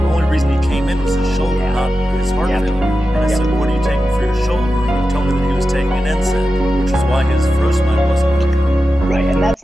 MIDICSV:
0, 0, Header, 1, 6, 480
1, 0, Start_track
1, 0, Key_signature, 6, "major"
1, 0, Tempo, 707547
1, 477, Time_signature, 6, 3, 24, 8
1, 1445, Tempo, 689655
1, 6603, End_track
2, 0, Start_track
2, 0, Title_t, "Violin section"
2, 0, Program_c, 0, 48
2, 0, Note_on_c, 0, 68, 42
2, 452, Note_off_c, 0, 68, 0
2, 487, Note_on_c, 0, 70, 48
2, 1903, Note_off_c, 0, 70, 0
2, 1932, Note_on_c, 0, 71, 49
2, 4057, Note_off_c, 0, 71, 0
2, 4080, Note_on_c, 0, 70, 52
2, 4792, Note_on_c, 0, 73, 59
2, 4796, Note_off_c, 0, 70, 0
2, 6208, Note_off_c, 0, 73, 0
2, 6235, Note_on_c, 0, 73, 54
2, 6603, Note_off_c, 0, 73, 0
2, 6603, End_track
3, 0, Start_track
3, 0, Title_t, "Upright piano"
3, 0, Program_c, 1, 0
3, 0, Control_c, 1, 64, 127
3, 0, Note_on_c, 1, 37, 43
3, 0, Note_on_c, 1, 44, 33
3, 0, Note_on_c, 1, 65, 34
3, 0, Note_on_c, 1, 73, 41
3, 0, Note_on_c, 1, 75, 55
3, 0, Note_on_c, 1, 77, 58
3, 9, Note_off_c, 1, 65, 0
3, 9, Note_on_c, 1, 65, 39
3, 146, Note_off_c, 1, 73, 0
3, 248, Note_on_c, 1, 61, 35
3, 384, Note_off_c, 1, 65, 0
3, 451, Note_off_c, 1, 37, 0
3, 481, Note_off_c, 1, 61, 0
3, 483, Note_on_c, 1, 42, 49
3, 490, Control_c, 1, 64, 0
3, 491, Note_off_c, 1, 77, 0
3, 493, Note_off_c, 1, 44, 0
3, 497, Note_off_c, 1, 75, 0
3, 624, Control_c, 1, 64, 127
3, 709, Note_on_c, 1, 70, 54
3, 717, Note_on_c, 1, 49, 37
3, 962, Note_on_c, 1, 66, 38
3, 1110, Note_off_c, 1, 49, 0
3, 1176, Note_off_c, 1, 70, 0
3, 1200, Note_on_c, 1, 78, 62
3, 1207, Note_on_c, 1, 73, 43
3, 1351, Note_off_c, 1, 66, 0
3, 1442, Note_on_c, 1, 66, 40
3, 1589, Note_off_c, 1, 73, 0
3, 1679, Note_on_c, 1, 61, 41
3, 1827, Note_off_c, 1, 66, 0
3, 1894, Note_off_c, 1, 78, 0
3, 1901, Note_off_c, 1, 42, 0
3, 1919, Note_on_c, 1, 44, 53
3, 1923, Note_off_c, 1, 61, 0
3, 1924, Note_on_c, 1, 77, 70
3, 1938, Control_c, 1, 64, 0
3, 2038, Control_c, 1, 64, 127
3, 2150, Note_off_c, 1, 77, 0
3, 2157, Note_on_c, 1, 75, 65
3, 2162, Note_on_c, 1, 51, 39
3, 2409, Note_on_c, 1, 66, 42
3, 2552, Note_off_c, 1, 51, 0
3, 2618, Note_off_c, 1, 75, 0
3, 2645, Note_on_c, 1, 73, 69
3, 2648, Note_on_c, 1, 71, 47
3, 2796, Note_off_c, 1, 66, 0
3, 2898, Note_on_c, 1, 66, 44
3, 3033, Note_off_c, 1, 71, 0
3, 3130, Note_on_c, 1, 59, 43
3, 3274, Note_off_c, 1, 66, 0
3, 3334, Note_off_c, 1, 44, 0
3, 3335, Note_off_c, 1, 73, 0
3, 3361, Note_on_c, 1, 77, 78
3, 3366, Note_off_c, 1, 59, 0
3, 3366, Note_on_c, 1, 42, 58
3, 3379, Control_c, 1, 64, 0
3, 3506, Control_c, 1, 64, 127
3, 3601, Note_on_c, 1, 49, 40
3, 3841, Note_on_c, 1, 66, 43
3, 3985, Note_off_c, 1, 49, 0
3, 4051, Note_off_c, 1, 77, 0
3, 4075, Note_on_c, 1, 78, 61
3, 4077, Note_on_c, 1, 73, 51
3, 4223, Note_off_c, 1, 66, 0
3, 4319, Note_on_c, 1, 66, 49
3, 4459, Note_off_c, 1, 73, 0
3, 4555, Note_on_c, 1, 61, 48
3, 4700, Note_off_c, 1, 66, 0
3, 4765, Note_off_c, 1, 78, 0
3, 4769, Note_off_c, 1, 42, 0
3, 4792, Note_on_c, 1, 37, 63
3, 4793, Note_on_c, 1, 80, 80
3, 4796, Note_off_c, 1, 61, 0
3, 4810, Control_c, 1, 64, 0
3, 4916, Control_c, 1, 64, 127
3, 5027, Note_on_c, 1, 44, 43
3, 5269, Note_on_c, 1, 65, 43
3, 5415, Note_off_c, 1, 44, 0
3, 5486, Note_off_c, 1, 80, 0
3, 5504, Note_on_c, 1, 73, 52
3, 5514, Note_on_c, 1, 77, 72
3, 5656, Note_off_c, 1, 65, 0
3, 5746, Note_on_c, 1, 65, 48
3, 5893, Note_off_c, 1, 73, 0
3, 5990, Note_on_c, 1, 61, 50
3, 6136, Note_off_c, 1, 65, 0
3, 6207, Note_off_c, 1, 37, 0
3, 6209, Note_off_c, 1, 77, 0
3, 6231, Note_on_c, 1, 42, 61
3, 6235, Note_off_c, 1, 61, 0
3, 6251, Control_c, 1, 64, 0
3, 6348, Control_c, 1, 64, 127
3, 6476, Note_on_c, 1, 70, 68
3, 6481, Note_on_c, 1, 49, 41
3, 6603, Note_off_c, 1, 42, 0
3, 6603, Note_off_c, 1, 49, 0
3, 6603, Note_off_c, 1, 70, 0
3, 6603, End_track
4, 0, Start_track
4, 0, Title_t, "Analog synth pad"
4, 0, Program_c, 2, 89
4, 0, Note_on_c, 2, 56, 48
4, 0, Note_on_c, 2, 65, 50
4, 0, Note_on_c, 2, 73, 46
4, 470, Note_on_c, 2, 58, 52
4, 470, Note_on_c, 2, 66, 54
4, 476, Note_off_c, 2, 56, 0
4, 479, Note_off_c, 2, 65, 0
4, 1897, Note_off_c, 2, 73, 0
4, 1922, Note_off_c, 2, 58, 0
4, 1922, Note_on_c, 2, 59, 51
4, 1925, Note_on_c, 2, 75, 54
4, 3364, Note_off_c, 2, 59, 0
4, 3365, Note_off_c, 2, 75, 0
4, 3365, Note_on_c, 2, 61, 54
4, 3365, Note_on_c, 2, 73, 54
4, 4774, Note_off_c, 2, 61, 0
4, 4780, Note_on_c, 2, 65, 53
4, 4782, Note_on_c, 2, 61, 56
4, 4793, Note_off_c, 2, 66, 0
4, 6229, Note_off_c, 2, 65, 0
4, 6239, Note_on_c, 2, 66, 54
4, 6603, Note_off_c, 2, 61, 0
4, 6603, Note_off_c, 2, 66, 0
4, 6603, Note_off_c, 2, 73, 0
4, 6603, End_track
5, 0, Start_track
5, 0, Title_t, "Cello"
5, 0, Program_c, 3, 42
5, 0, Note_on_c, 3, 53, 47
5, 476, Note_on_c, 3, 54, 47
5, 486, Note_off_c, 3, 53, 0
5, 3365, Note_off_c, 3, 54, 0
5, 3370, Note_on_c, 3, 54, 57
5, 4806, Note_on_c, 3, 53, 60
5, 4816, Note_off_c, 3, 54, 0
5, 6230, Note_off_c, 3, 53, 0
5, 6234, Note_on_c, 3, 54, 58
5, 6603, Note_off_c, 3, 54, 0
5, 6603, End_track
6, 0, Start_track
6, 0, Title_t, "Sub bass"
6, 0, Program_c, 4, 38
6, 0, Note_on_c, 4, 37, 53
6, 474, Note_on_c, 4, 30, 59
6, 485, Note_off_c, 4, 37, 0
6, 1926, Note_on_c, 4, 32, 62
6, 1936, Note_off_c, 4, 30, 0
6, 3366, Note_on_c, 4, 30, 60
6, 3376, Note_off_c, 4, 32, 0
6, 4794, Note_on_c, 4, 37, 59
6, 4804, Note_off_c, 4, 30, 0
6, 6237, Note_on_c, 4, 30, 59
6, 6247, Note_off_c, 4, 37, 0
6, 6603, Note_off_c, 4, 30, 0
6, 6603, End_track
0, 0, End_of_file